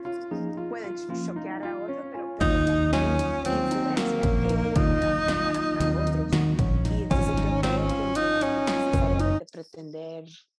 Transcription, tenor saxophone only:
X:1
M:9/8
L:1/16
Q:3/8=77
K:Ebdor
V:1 name="Tenor saxophone"
z16 z2 | E4 D4 C4 B,6 | E12 z6 | D4 C D3 E2 D6 E2 |]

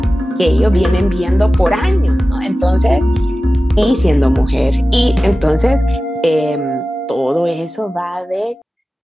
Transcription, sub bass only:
X:1
M:4/4
L:1/16
Q:"Swing 16ths" 1/4=111
K:Bbm
V:1 name="Sub bass" clef=bass
C,, z2 C,,3 C,, z2 C,,3 z C,,3 | C,, z2 C,,3 C,, z2 C,,3 z C,,3 | B,,,12 z4 | z16 |]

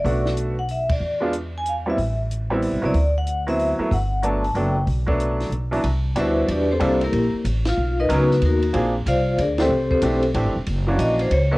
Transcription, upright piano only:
X:1
M:3/4
L:1/8
Q:"Swing" 1/4=186
K:Clyd
V:1 name="Upright piano"
[A,B,DF]3 z3 | z [^G,B,D=F] z3 [=G,B,CE] | z3 [G,B,CE]2 [F,B,CE] | z3 [F,B,CE]2 [F,A,B,E] |
z2 [F,A,B,D] z [F,A,B,D] z | z [F,A,B,D]3 z [C,,E,F,B,D] | z2 [B,,G,DEF]3 z | [G,_B,DEA] z4 z |
z2 [F,B,^C^D^A] z3 | [=F,_B,CD_A] z4 [E,=A,CDG] | z2 [E,A,CDG] z [E,A,CDG] z | z [E,^A,^CDF]3 z [F,=A,B,DF] |]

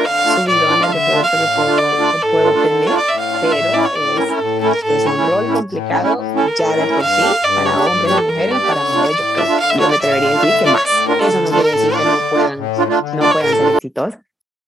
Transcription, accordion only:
X:1
M:4/4
L:1/16
Q:1/4=139
K:Dm
V:1 name="Accordion"
z2 [A,DF] z3 [DF] [A,DF] z2 [A,DF] z3 [DF] [A,DF] | z2 [A,DF] z3 [DF] [A,DF] z2 [A,DF] z3 [DF] [A,DF] | z2 [A,^CE] z3 [CE] [A,CE] z2 [A,CE] z3 [CE] [A,CE] | z2 [A,^CE] z3 [CE] [A,CE] z2 [A,CE] z3 [CE] [A,CE] |
z2 [B,DG] z3 [DG] [B,DG] z2 [B,DG] z3 [DG] [B,DG] | z2 [A,DF] z3 [DF] [A,DF] z2 [A,DF] z3 [DF] [A,DF] | z2 [A,DF] z3 [DF] [A,DF] z2 [A,DF] z3 [DF] [A,DF] | z2 [A,DF] z3 [DF] [A,DF] z2 [A,DF] z3 [DF] [A,DF] |]
V:2 name="Accordion" clef=bass
D,4 A,,4 D,4 A,,4 | D,4 A,,4 D,4 A,,4 | A,,4 A,,4 A,,4 A,,4 | A,,4 A,,4 A,,4 A,,4 |
G,,4 G,,4 G,,4 G,,4 | D,4 A,,4 D,4 A,,4 | D,4 A,,4 D,4 A,,4 | D,4 A,,4 D,4 A,,4 |]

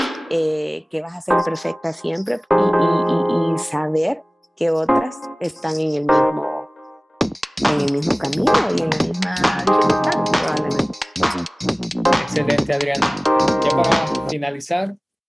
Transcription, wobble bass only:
X:1
M:4/4
L:1/16
Q:"Swing 16ths" 1/4=134
K:Fm
V:1 name="Wobble bass" clef=bass
z16 | z16 | z16 | z16 |
F,,, z2 C,,3 z F,,,3 F,,,3 F,,,3 | F,,, z2 C,,3 z F,,,3 F,,,3 F,,,3 | B,,, z2 F,,3 z B,,,3 B,,,3 B,,,3 | C,, z2 G,,,3 z C,,3 C,,3 C,,3 |]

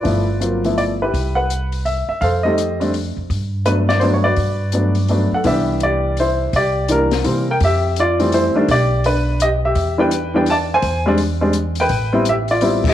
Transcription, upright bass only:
X:1
M:3/4
L:1/8
Q:"Swing" 1/4=167
K:G
V:1 name="Upright bass" clef=bass
G,,,6 | C,,4- C,, z | =F,,4- F,, F,, | G,,6 |
G,,4- G,, z | [K:C] C,,6 | C,,4 C,2 | F,,4- F,, z |
B,,,6 | E,,6 | E,,6 | A,,,6 |]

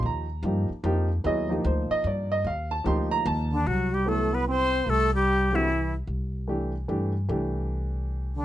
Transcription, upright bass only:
X:1
M:3/4
L:1/8
Q:"Swing" 1/4=149
K:Eblyd
V:1 name="Upright bass" clef=bass
E,,2 G,, z F,,2 | E,,2 D,, z G,,2 | E,,2 D,,2 E,,2 | [K:Clyd] C,,6 |
C,,6 | C,,4 G,,2 | C,,6 |]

